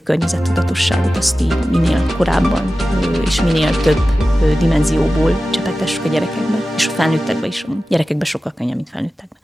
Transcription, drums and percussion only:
0.22 kick loud
0.22 clap soft
0.22 closed hi-hat medium
0.22 shaker soft
0.34 closed hi-hat soft
0.34 shaker soft
0.45 open hi-hat medium
0.45 shaker medium
0.57 closed hi-hat soft
0.57 shaker soft
0.69 kick loud
0.69 closed hi-hat medium
0.69 shaker soft
0.81 closed hi-hat soft
0.81 shaker soft
0.92 clap medium
0.92 open hi-hat medium
0.92 shaker medium
1.04 closed hi-hat soft
1.04 shaker soft
1.16 kick loud
1.16 clap medium
1.16 closed hi-hat medium
1.16 shaker soft
1.28 closed hi-hat soft
1.28 shaker soft
1.39 open hi-hat loud
1.39 shaker medium
1.51 clap medium
1.51 closed hi-hat soft
1.51 shaker soft
1.63 kick loud
1.63 closed hi-hat medium
1.63 shaker soft
1.74 closed hi-hat soft
1.74 shaker soft
1.86 clap medium
1.86 open hi-hat medium
1.86 shaker medium
1.98 closed hi-hat soft
1.98 shaker soft
2.10 kick loud
2.10 clap medium
2.10 closed hi-hat medium
2.10 shaker soft
2.21 closed hi-hat soft
2.21 shaker soft
2.33 clap medium
2.33 open hi-hat loud
2.33 shaker medium
2.45 closed hi-hat soft
2.45 shaker soft
2.56 kick loud
2.56 clap medium
2.56 closed hi-hat medium
2.56 shaker soft
2.68 closed hi-hat soft
2.68 shaker soft
2.80 clap medium
2.80 open hi-hat loud
2.80 shaker medium
2.92 closed hi-hat soft
2.92 shaker soft
3.03 kick loud
3.03 clap loud
3.03 closed hi-hat medium
3.03 shaker soft
3.15 clap medium
3.15 closed hi-hat soft
3.15 shaker soft
3.27 clap medium
3.27 open hi-hat loud
3.27 shaker medium
3.38 clap medium
3.38 closed hi-hat soft
3.38 shaker soft
3.50 kick loud
3.50 clap loud
3.50 closed hi-hat medium
3.50 shaker soft
3.56 clap medium
3.62 clap medium
3.62 closed hi-hat soft
3.62 shaker soft
3.68 clap medium
3.74 clap loud
3.74 open hi-hat loud
3.74 shaker medium
3.80 clap loud
3.85 clap loud
3.85 closed hi-hat soft
3.85 shaker soft
3.91 clap loud
3.97 kick loud
3.97 snare medium
4.21 kick loud
4.21 crash medium

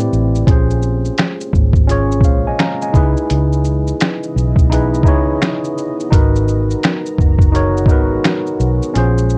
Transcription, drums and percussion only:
0.00 shaker soft
0.13 shaker soft
0.35 shaker soft
0.47 kick loud
0.47 closed hi-hat medium
0.47 shaker medium
0.70 shaker medium
0.82 shaker soft
1.05 shaker soft
1.18 finger snap medium
1.18 snare loud
1.18 closed hi-hat medium
1.18 shaker medium
1.41 shaker medium
1.53 kick medium
1.53 shaker soft
1.73 kick loud
1.73 shaker soft
1.89 closed hi-hat medium
1.89 shaker medium
2.12 shaker soft
2.21 kick medium
2.21 shaker medium
2.59 finger snap medium
2.59 snare loud
2.59 closed hi-hat medium
2.59 shaker medium
2.82 shaker soft
2.94 kick loud
2.94 shaker soft
3.17 shaker soft
3.30 closed hi-hat medium
3.30 shaker medium
3.53 shaker medium
3.65 shaker soft
3.87 shaker soft
4.01 finger snap loud
4.01 snare loud
4.01 closed hi-hat medium
4.01 shaker medium
4.23 shaker medium
4.38 shaker soft
4.56 kick loud
4.56 shaker medium
4.72 closed hi-hat medium
4.72 shaker medium
4.94 shaker soft
5.03 kick medium
5.03 shaker medium
5.42 finger snap medium
5.42 snare loud
5.42 closed hi-hat medium
5.42 shaker medium
5.64 shaker soft
5.78 shaker soft
6.00 shaker soft
6.12 kick loud
6.12 closed hi-hat medium
6.12 shaker medium
6.36 shaker medium
6.48 shaker soft
6.70 shaker soft
6.83 finger snap loud
6.83 snare loud
6.83 closed hi-hat medium
6.83 shaker medium
7.06 shaker medium
7.18 kick loud
7.18 shaker soft
7.38 kick medium
7.38 shaker medium
7.55 closed hi-hat medium
7.55 shaker medium
7.77 shaker soft
7.86 kick loud
7.86 shaker medium
8.24 finger snap medium
8.24 snare loud
8.24 closed hi-hat medium
8.24 shaker medium
8.47 shaker soft
8.60 shaker soft
8.82 shaker soft
8.95 closed hi-hat medium
8.95 shaker medium
9.18 shaker medium
9.29 shaker soft

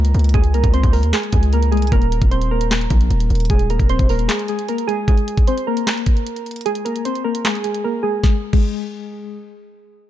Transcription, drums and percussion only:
0.05 closed hi-hat medium
0.14 closed hi-hat soft
0.19 closed hi-hat soft
0.24 closed hi-hat medium
0.29 closed hi-hat medium
0.34 kick loud
0.34 closed hi-hat medium
0.44 closed hi-hat medium
0.54 closed hi-hat medium
0.64 kick medium
0.64 closed hi-hat medium
0.74 closed hi-hat medium
0.83 kick loud
0.83 closed hi-hat medium
0.93 open hi-hat medium
1.03 closed hi-hat medium
1.13 snare loud
1.13 clap medium
1.13 closed hi-hat medium
1.23 closed hi-hat medium
1.32 kick medium
1.32 closed hi-hat medium
1.43 closed hi-hat medium
1.53 closed hi-hat medium
1.63 closed hi-hat medium
1.72 closed hi-hat soft
1.77 closed hi-hat soft
1.82 closed hi-hat medium
1.87 closed hi-hat medium
1.92 kick loud
1.92 closed hi-hat medium
2.02 closed hi-hat medium
2.12 closed hi-hat medium
2.22 kick loud
2.22 closed hi-hat medium
2.31 closed hi-hat medium
2.42 closed hi-hat medium
2.61 closed hi-hat medium
2.71 snare loud
2.71 clap medium
2.71 closed hi-hat medium
2.81 closed hi-hat medium
2.90 kick medium
2.90 closed hi-hat medium
3.01 closed hi-hat medium
3.10 closed hi-hat medium
3.20 closed hi-hat medium
3.30 closed hi-hat soft
3.35 closed hi-hat soft
3.40 closed hi-hat medium
3.45 closed hi-hat medium
3.50 kick loud
3.50 closed hi-hat medium
3.59 closed hi-hat medium
3.70 closed hi-hat medium
3.79 kick medium
3.79 closed hi-hat medium
3.89 closed hi-hat medium
3.99 kick loud
3.99 closed hi-hat medium
4.09 open hi-hat medium
4.19 closed hi-hat medium
4.29 snare loud
4.29 clap medium
4.29 closed hi-hat medium
4.39 closed hi-hat medium
4.48 closed hi-hat medium
4.59 closed hi-hat medium
4.68 closed hi-hat medium
4.78 closed hi-hat medium
4.89 closed hi-hat medium
5.08 kick loud
5.08 closed hi-hat medium
5.17 closed hi-hat medium
5.28 closed hi-hat medium
5.38 kick medium
5.38 closed hi-hat medium
5.47 closed hi-hat medium
5.58 closed hi-hat medium
5.77 closed hi-hat medium
5.87 snare loud
5.87 clap medium
5.87 closed hi-hat medium
5.97 closed hi-hat medium
6.06 kick medium
6.06 closed hi-hat medium
6.17 closed hi-hat medium
6.26 closed hi-hat medium
6.36 closed hi-hat medium
6.46 closed hi-hat soft
6.51 closed hi-hat soft
6.56 closed hi-hat medium
6.61 closed hi-hat medium
6.66 closed hi-hat medium
6.75 closed hi-hat medium
6.86 closed hi-hat medium
6.96 closed hi-hat medium
7.05 closed hi-hat medium
7.15 closed hi-hat medium
7.35 closed hi-hat medium
7.45 snare loud
7.45 clap medium
7.45 closed hi-hat medium
7.55 closed hi-hat medium
7.64 closed hi-hat medium
7.74 closed hi-hat medium
8.24 kick loud
8.24 snare medium
8.53 kick loud
8.53 crash medium

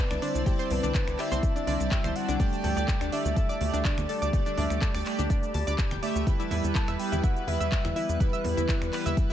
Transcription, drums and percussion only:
0.11 finger snap medium
0.11 closed hi-hat soft
0.11 high conga medium
0.11 shaker soft
0.22 open hi-hat loud
0.35 closed hi-hat soft
0.35 shaker medium
0.46 kick loud
0.46 closed hi-hat medium
0.46 high conga medium
0.46 shaker medium
0.59 closed hi-hat soft
0.59 shaker soft
0.70 open hi-hat loud
0.70 low conga medium
0.83 closed hi-hat soft
0.83 high conga medium
0.83 shaker medium
0.95 kick loud
0.95 clap loud
0.95 closed hi-hat medium
0.95 shaker medium
1.08 finger snap medium
1.08 closed hi-hat soft
1.08 shaker soft
1.19 clap medium
1.19 open hi-hat loud
1.32 closed hi-hat soft
1.32 high conga medium
1.32 shaker medium
1.43 kick loud
1.43 closed hi-hat medium
1.43 shaker medium
1.56 closed hi-hat soft
1.56 shaker soft
1.67 open hi-hat loud
1.67 high conga medium
1.80 closed hi-hat soft
1.80 shaker medium
1.91 kick loud
1.91 clap loud
1.91 closed hi-hat medium
1.91 shaker medium
2.04 finger snap medium
2.04 closed hi-hat soft
2.04 high conga loud
2.04 low conga medium
2.04 shaker soft
2.16 open hi-hat loud
2.29 closed hi-hat soft
2.29 shaker medium
2.40 kick loud
2.40 closed hi-hat medium
2.40 high conga medium
2.40 shaker medium
2.53 closed hi-hat soft
2.53 shaker soft
2.64 open hi-hat loud
2.64 low conga medium
2.77 closed hi-hat soft
2.77 high conga medium
2.77 shaker medium
2.88 kick loud
2.88 clap loud
2.88 closed hi-hat loud
2.88 shaker medium
3.01 finger snap medium
3.01 closed hi-hat soft
3.01 shaker soft
3.12 open hi-hat loud
3.25 closed hi-hat soft
3.25 high conga medium
3.25 shaker medium
3.36 kick loud
3.36 closed hi-hat medium
3.36 shaker medium
3.49 closed hi-hat soft
3.49 shaker soft
3.61 open hi-hat loud
3.61 high conga medium
3.74 closed hi-hat soft
3.74 shaker medium
3.85 kick loud
3.85 clap loud
3.85 closed hi-hat loud
3.85 shaker medium
3.98 finger snap medium
3.98 closed hi-hat soft
3.98 high conga medium
3.98 shaker soft
4.09 open hi-hat loud
4.22 closed hi-hat soft
4.22 shaker medium
4.33 kick loud
4.33 closed hi-hat loud
4.33 high conga loud
4.33 shaker medium
4.46 closed hi-hat soft
4.46 shaker soft
4.58 open hi-hat loud
4.58 low conga medium
4.70 finger snap medium
4.70 closed hi-hat soft
4.70 high conga medium
4.70 shaker medium
4.82 kick loud
4.82 clap loud
4.82 closed hi-hat loud
4.82 shaker medium
4.95 finger snap medium
4.95 open hi-hat medium
4.95 shaker soft
5.06 clap medium
5.06 open hi-hat loud
5.19 closed hi-hat soft
5.19 high conga loud
5.19 shaker medium
5.30 kick loud
5.30 closed hi-hat medium
5.30 shaker medium
5.43 closed hi-hat soft
5.43 shaker soft
5.54 open hi-hat loud
5.54 high conga medium
5.67 closed hi-hat soft
5.67 shaker medium
5.78 kick loud
5.78 clap loud
5.78 closed hi-hat medium
5.78 shaker medium
5.91 finger snap medium
5.91 closed hi-hat soft
5.91 high conga loud
5.91 low conga medium
5.91 shaker soft
6.03 open hi-hat loud
6.16 closed hi-hat soft
6.16 shaker medium
6.27 kick loud
6.27 closed hi-hat loud
6.27 high conga loud
6.27 shaker medium
6.40 closed hi-hat soft
6.40 shaker soft
6.50 open hi-hat loud
6.50 low conga medium
6.64 closed hi-hat soft
6.64 high conga medium
6.64 shaker medium
6.75 kick loud
6.75 clap loud
6.75 closed hi-hat loud
6.75 shaker medium
6.88 finger snap medium
6.88 closed hi-hat soft
6.88 shaker soft
6.99 open hi-hat loud
7.12 closed hi-hat soft
7.12 high conga loud
7.12 shaker medium
7.24 kick loud
7.24 closed hi-hat loud
7.24 shaker medium
7.37 closed hi-hat soft
7.37 shaker soft
7.47 open hi-hat loud
7.47 high conga medium
7.61 closed hi-hat soft
7.61 shaker medium
7.72 kick loud
7.72 clap loud
7.72 closed hi-hat medium
7.72 shaker medium
7.85 finger snap medium
7.85 closed hi-hat soft
7.85 high conga loud
7.85 shaker soft
7.96 open hi-hat loud
8.09 closed hi-hat soft
8.09 shaker medium
8.20 kick loud
8.20 closed hi-hat medium
8.20 high conga medium
8.20 shaker medium
8.33 closed hi-hat soft
8.33 shaker soft
8.44 open hi-hat loud
8.44 low conga medium
8.57 closed hi-hat soft
8.57 high conga medium
8.57 shaker medium
8.69 kick loud
8.69 clap loud
8.69 closed hi-hat loud
8.69 shaker medium
8.82 finger snap medium
8.82 closed hi-hat soft
8.82 shaker soft
8.93 clap medium
8.93 open hi-hat loud
9.06 closed hi-hat soft
9.06 high conga medium
9.06 shaker medium
9.17 kick loud
9.17 closed hi-hat medium
9.17 shaker medium

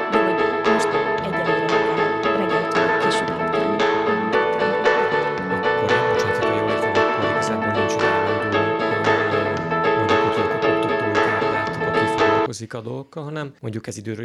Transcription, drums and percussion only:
0.14 kick loud
0.39 tambourine medium
0.65 clap loud
0.91 tambourine medium
1.18 kick loud
1.44 tambourine medium
1.69 clap loud
1.97 tambourine medium
2.23 kick loud
2.49 tambourine medium
2.75 clap loud
3.02 tambourine medium
3.28 kick loud
3.55 tambourine medium
3.80 clap loud
4.07 tambourine medium
4.33 kick loud
4.60 tambourine medium
4.86 clap loud
5.12 tambourine medium
5.38 kick loud
5.64 tambourine medium
5.89 clap loud
6.17 tambourine medium
6.43 kick loud
6.70 tambourine medium
6.96 clap loud
7.22 tambourine medium
7.47 kick loud
7.74 tambourine medium
8.00 clap loud
8.27 tambourine medium
8.52 kick loud
8.79 tambourine medium
9.05 clap loud
9.31 tambourine medium
9.57 kick loud
9.84 tambourine medium
10.09 clap loud
10.37 tambourine medium
10.62 kick loud
10.89 tambourine medium
11.16 clap loud
11.41 tambourine medium
11.67 kick loud
11.94 tambourine medium
12.19 clap loud

